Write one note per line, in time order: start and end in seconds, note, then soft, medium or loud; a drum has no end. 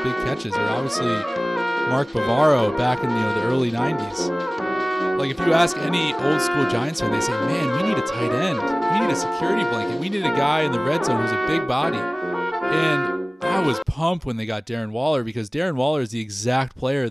0.00 0.33 D#3 medium
0.00 0.34 F#4 medium
0.07 snare soft
0.16 0.38 A#1 medium
0.16 snare soft
0.26 snare soft
0.35 snare soft
0.52 0.77 A#1 medium
0.52 0.75 F3 medium
0.52 0.75 A#4 loud
0.52 kick medium
0.65 snare soft
0.73 0.81 A3 medium
0.73 0.77 C5 medium
0.73 0.80 C5 medium
0.73 snare soft
0.78 0.87 A#3 medium
0.78 0.84 C#5 medium
0.84 0.95 A#3 medium
0.84 0.95 C#5 medium
0.84 snare soft
0.93 1.18 F2 medium
0.93 1.06 A#3 medium
0.93 1.03 D#5 medium
0.93 snare soft
1.04 1.28 C4 medium
1.04 1.25 D#5 medium
1.15 snare soft
1.24 1.37 A#3 medium
1.24 1.35 C#5 medium
1.24 snare soft
1.33 1.58 A#1 medium
1.33 1.57 F3 medium
1.33 1.58 C5 loud
1.33 kick medium
1.56 1.97 F3 medium
1.56 1.97 A#4 loud
1.56 snare soft
1.66 snare soft
1.75 1.99 C#2 medium
1.75 snare soft
1.96 snare soft
2.07 snare soft
2.16 2.39 D#2 medium
2.16 2.36 F#3 medium
2.16 2.39 C5 loud
2.16 kick medium
2.27 snare soft
2.36 2.48 F#3 medium
2.36 2.49 A#4 medium
2.36 snare soft
2.47 2.56 F3 medium
2.47 2.56 A4 medium
2.47 snare soft
2.54 2.80 C2 medium
2.54 2.68 F#3 medium
2.54 2.64 A#4 medium
2.54 snare soft
2.63 2.72 A3 medium
2.63 2.69 C5 medium
2.68 2.73 A#3 medium
2.68 2.73 C5 medium
2.68 2.71 C#5 medium
2.73 2.88 F#3 medium
2.73 2.86 A#4 medium
2.78 snare soft
2.84 2.97 F3 medium
2.84 2.95 A4 medium
2.88 snare soft
2.94 3.05 F3 medium
2.94 3.05 A#4 medium
2.94 kick medium
2.98 3.20 A#1 medium
3.04 3.11 F3 medium
3.04 3.12 A4 medium
3.08 3.57 F3 medium
3.08 3.57 A#4 medium
3.08 snare soft
3.17 snare soft
3.28 snare soft
3.37 3.60 F2 medium
3.37 snare soft
3.48 snare soft
3.58 snare soft
3.68 snare soft
3.77 4.00 A#1 medium
3.77 3.93 F3 medium
3.77 3.94 C#4 medium
3.77 3.89 F4 medium
3.77 3.89 A#4 medium
3.77 kick medium
3.91 4.09 F4 medium
3.91 4.08 A4 medium
3.98 snare soft
4.09 4.29 F#4 medium
4.09 4.28 A#4 medium
4.09 snare soft
4.17 4.40 F2 medium
4.17 4.33 F3 medium
4.17 4.34 C#4 medium
4.17 snare soft
4.28 4.53 A4 medium
4.28 4.49 C5 medium
4.39 snare soft
4.48 4.62 F#4 medium
4.48 4.61 A#4 medium
4.48 snare soft
4.57 4.80 C2 medium
4.57 4.74 F#3 medium
4.57 4.74 D#4 medium
4.57 5.20 D#4 medium
4.57 5.19 F#4 loud
4.57 kick medium
4.79 snare soft
4.89 snare soft
4.97 5.21 F#2 medium
4.97 5.15 F#3 medium
4.97 5.14 D#4 medium
4.97 snare soft
5.18 snare soft
5.29 snare soft
5.38 5.60 A#1 loud
5.38 5.54 F3 medium
5.38 5.55 C#4 medium
5.38 5.50 C#4 medium
5.38 5.53 F#4 medium
5.38 kick medium
5.50 5.70 C#4 medium
5.50 5.69 F4 medium
5.59 snare soft
5.69 5.92 D#4 medium
5.69 5.92 F#4 medium
5.69 snare soft
5.78 6.00 A#1 medium
5.78 5.95 F3 medium
5.78 5.95 C#4 medium
5.78 snare soft
5.90 6.12 F#4 medium
5.90 6.11 A#4 medium
5.99 snare soft
6.10 6.21 F4 medium
6.10 6.19 A4 medium
6.10 snare soft
6.18 6.41 C2 loud
6.18 6.35 F#3 medium
6.18 6.79 C4 medium
6.18 6.34 D#4 medium
6.18 6.79 F4 loud
6.18 kick medium
6.30 snare soft
6.40 snare soft
6.59 6.82 F#2 medium
6.59 6.75 F#3 medium
6.59 6.75 D#4 medium
6.59 snare soft
6.71 snare soft
6.80 snare soft
6.92 snare soft
6.99 7.22 A#1 loud
6.99 7.16 F3 medium
6.99 7.15 C#4 medium
6.99 7.09 F4 medium
6.99 7.09 C5 medium
6.99 kick medium
7.10 7.31 F#4 medium
7.10 7.33 A#4 medium
7.20 snare soft
7.30 7.50 A4 medium
7.30 7.53 C5 medium
7.30 snare soft
7.39 7.62 A#1 medium
7.39 7.55 F3 medium
7.39 7.55 C#4 medium
7.39 snare soft
7.49 7.72 A#4 medium
7.49 7.71 C#5 medium
7.61 snare soft
7.69 7.82 A4 medium
7.69 7.81 C5 medium
7.69 snare soft
7.80 8.03 C2 medium
7.80 7.96 F#3 medium
7.80 7.96 D#4 medium
7.80 7.93 F#4 medium
7.80 7.91 C#5 loud
7.80 kick medium
7.89 8.14 A4 medium
7.89 8.10 C5 medium
8.08 8.31 C#5 medium
8.08 snare soft
8.13 8.33 A#4 medium
8.17 8.34 F#3 medium
8.17 8.36 D#4 medium
8.17 snare soft
8.21 8.43 F#2 medium
8.30 8.51 C5 medium
8.30 8.48 D#5 medium
8.49 8.60 A#4 medium
8.49 8.60 C#5 medium
8.49 snare soft
8.59 8.83 A#1 medium
8.59 8.76 F3 medium
8.59 8.77 C#4 medium
8.59 8.70 F4 medium
8.59 8.71 A#4 loud
8.59 kick medium
8.70 8.80 F4 medium
8.70 8.80 A4 medium
8.80 8.98 F4 medium
8.80 9.01 A4 medium
8.80 snare soft
8.91 snare soft
8.98 9.23 F2 medium
8.98 9.17 F3 medium
8.98 9.17 C#4 medium
8.98 9.12 F4 medium
8.98 9.10 C5 medium
8.98 snare soft
9.09 9.21 F#4 medium
9.09 9.20 A#4 medium
9.19 9.37 F4 medium
9.19 9.40 A4 medium
9.19 snare soft
9.38 9.63 A#1 loud
9.38 9.57 F3 medium
9.38 9.55 C#4 medium
9.38 9.95 F4 medium
9.38 9.97 A#4 medium
9.38 kick medium
9.61 snare soft
9.71 snare soft
9.80 10.03 F2 medium
9.80 9.97 F3 medium
9.80 9.97 C#4 medium
9.80 snare soft
9.90 snare soft
10.00 snare soft
10.11 snare soft
10.20 10.43 A#1 loud
10.20 10.32 F4 medium
10.24 10.35 A#4 medium
10.32 10.50 F4 medium
10.32 10.53 A4 medium
10.50 10.72 F#4 medium
10.55 10.75 A#4 medium
10.62 10.84 F2 medium
10.71 10.91 A4 medium
10.71 10.96 C5 medium
10.89 11.01 F#4 medium
10.94 11.03 A#4 medium
11.00 11.23 C2 loud
11.00 11.07 D#4 medium
11.00 11.07 F#4 medium
11.06 11.16 F4 medium
11.06 11.18 A4 medium
11.14 11.61 D#4 medium
11.14 11.62 F#4 loud
11.41 11.63 C2 medium
11.81 12.03 A#1 loud
11.81 11.91 C#4 medium
11.81 11.93 F#4 medium
11.91 12.15 C#4 medium
11.91 12.14 F4 medium
12.13 12.35 D#4 medium
12.13 12.35 F#4 medium
12.21 12.43 F2 medium
12.33 12.53 F#4 medium
12.33 12.51 A#4 medium
12.52 12.57 F4 medium
12.52 12.56 A4 medium
12.61 12.84 C2 loud
12.61 13.17 C4 medium
12.61 13.17 F4 loud
13.03 13.24 F#2 medium
13.42 13.64 A#1 medium
13.42 13.55 F4 medium
13.42 13.56 C5 loud
13.42 kick medium
13.54 13.74 F#4 medium
13.54 13.76 A#4 medium
13.63 snare soft
13.72 13.82 A4 medium
13.72 13.82 C5 medium
13.72 snare soft